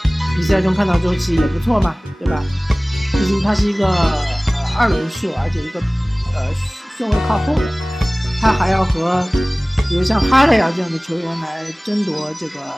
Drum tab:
HH |xxxxxxxxxxoxxxox|xxxxxxox--------|xxxxxxxxxxxxxxox|
SD |----r-------r---|----r-----------|----r-------r---|
BD |o-o-o-o-o-o-o-o-|o-o-o-o---------|o-o-o-o-o-o-o-o-|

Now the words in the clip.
比赛中看到周琦也不错嘛，对吧？毕竟他是一个呃二轮秀，而且一个呃顺位靠后的，他还要和比如像哈雷尔这样的球员来争夺这个